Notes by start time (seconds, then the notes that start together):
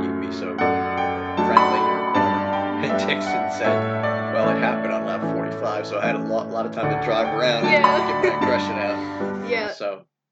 Already playing: F#2 F#3 A3 C#4 F4 G#4 C#5
0.58 F#2 A4 D5 F#5
0.97 G5
1.37 F#3 A3 D4 A5
1.57 D5 F#5 B5
2.15 G2 D5 A5
2.53 G5
2.89 G3 B3 D4 E5
3.27 F#5
3.64 A2 A4 C#5 E5
4.03 D5
4.43 E3 A3 C#4 A4 C#5 E5
5.22 E3 A3 C#4
6.03 E3 A3 C#4
6.83 D2 A4 D5 F#5
7.25 G5
7.62 F#3 A3 D4 A5
7.84 D5 F#5 B5
8.41 G2 D5 A5
9.20 G3 B3 D4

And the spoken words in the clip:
you be so uh, friendly or whatever?" And mhm. Dixon said, "Well, it happened on lap 45, so I had a lot, lot of time to drive around and yeah, get my aggression out." yeah, So